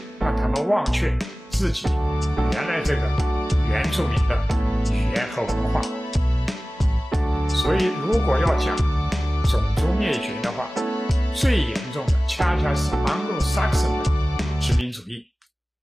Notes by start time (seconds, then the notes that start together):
Already playing: A3 B3 C#4 E4 A4
0.20 A1 A3 B3 C#4 E4 A4
0.56 closed hi-hat
0.86 B1, closed hi-hat
1.21 snare, closed hi-hat
1.53 A1, closed hi-hat
1.84 D2 F#3 A3 D4 F#4 A4 D5 F#5 D6, kick, closed hi-hat
2.22 shaker
2.37 B1 F#3 A3 D4 F#4 A4
2.52 snare, closed hi-hat
2.85 C#2, shaker
3.18 F#3 A3 D4 F#4 A4, kick, closed hi-hat
3.36 muted fingered electric bass stroke
3.50 D2, kick, closed hi-hat, shaker
3.84 D2, snare, closed hi-hat
4.17 G#1, kick, closed hi-hat, shaker
4.49 A1 A3 B3 C#4 E4 A4 C#5 E5 B5, kick, closed hi-hat
4.85 shaker
5.16 snare, closed hi-hat
5.48 A1 A3 B3 C#4 E4 A4, shaker
5.83 closed hi-hat
6.13 B1, kick, closed hi-hat, shaker
6.48 snare, closed hi-hat
6.80 A1, kick, closed hi-hat, shaker
7.11 D2 F#3 A3 D4 F#4 A4 D5 F#5 D6, kick, closed hi-hat
7.49 shaker
7.64 B1 F#3 A3 D4 F#4 A4
7.80 snare, closed hi-hat
8.13 C#2, shaker
8.46 F#3 A3 D4 F#4 A4, kick, closed hi-hat
8.64 muted fingered electric bass stroke
8.78 D2, kick, closed hi-hat, shaker
9.11 D2, snare, closed hi-hat
9.44 G#1, kick, closed hi-hat, shaker
9.77 A3 B3 C#4 E4 A4 C#5 E5 B5, kick, closed hi-hat
10.13 shaker
10.44 snare, closed hi-hat
10.76 A3 B3 C#4 E4 A4, shaker
11.09 kick, closed hi-hat
11.41 kick, closed hi-hat, shaker
11.76 snare, closed hi-hat
12.08 kick, closed hi-hat, shaker
12.39 D2 F#3 A3 D4 F#4 A4 D5 F#5 D6, kick, closed hi-hat
12.77 shaker
12.91 B1 F#3 A3 D4 F#4 A4
13.07 snare, closed hi-hat
13.40 C#2, shaker
13.73 F#3 A3 D4 F#4 A4, kick, closed hi-hat
13.91 muted fingered electric bass stroke
14.05 D2, kick, closed hi-hat, shaker
14.39 D2, snare, closed hi-hat
14.71 G#1, kick, closed hi-hat, shaker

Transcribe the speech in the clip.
让他们忘却自己原来这个原住民的语言和文化。所以，如果要讲种族灭绝的话，最严重的恰恰是 Anglo-Saxon 的 殖民主义，